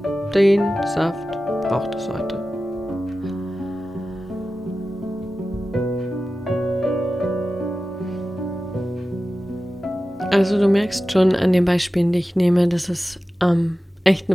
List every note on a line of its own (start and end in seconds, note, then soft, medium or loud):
0.04 0.76 D3 medium
0.04 0.56 A4 medium
0.04 0.60 D5 medium
0.41 1.12 F4 soft
0.58 0.76 F5 medium
0.58 0.76 A5 medium
0.76 2.14 D3 medium
0.76 1.27 D5 medium
0.76 1.26 G5 medium
1.13 1.82 F4 soft
1.29 1.45 D5 medium
1.29 1.47 F5 medium
1.47 2.17 A3 medium
1.47 1.65 A4 medium
1.47 1.65 D5 medium
1.65 2.14 C#5 medium
1.65 2.19 E5 medium
1.84 2.52 F4 medium
2.19 2.86 A3 medium
2.19 2.67 A4 medium
2.19 2.67 D5 medium
2.53 2.87 F4 medium
2.88 5.71 F#2 medium
3.23 3.93 F#3 medium
3.59 4.98 C#4 medium
3.95 4.64 F#3 medium
4.30 5.01 A3 medium
4.66 5.37 F#3 medium
5.02 5.73 A3 medium
5.39 5.74 F#3 medium
5.74 6.48 B2 medium
5.74 6.44 F#4 medium
5.74 6.49 B4 medium
6.11 6.84 D4 medium
6.46 7.96 B2 medium
6.46 6.82 F#4 medium
6.46 6.85 C#5 medium
6.83 7.58 D4 medium
6.83 7.19 B4 medium
6.83 7.19 D5 medium
7.20 7.99 F#3 medium
7.20 8.34 B4 medium
7.20 8.33 D5 medium
7.60 8.36 D4 medium
8.00 8.73 F#3 medium
8.38 8.74 D4 medium
8.74 11.62 B2 medium
8.74 10.18 F#4 soft
8.74 9.88 B4 medium
9.12 10.19 F#3 soft
9.49 10.91 B3 soft
9.83 11.26 C#4 soft
9.83 10.22 E5 medium
10.20 11.62 F#3 soft
10.20 11.62 C#5 medium
10.20 11.26 F#5 medium
10.94 11.62 B3 soft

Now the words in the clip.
den Saft braucht es heute. Also du merkst schon an den Beispielen, die ich nehme, das ist ähm, echt eine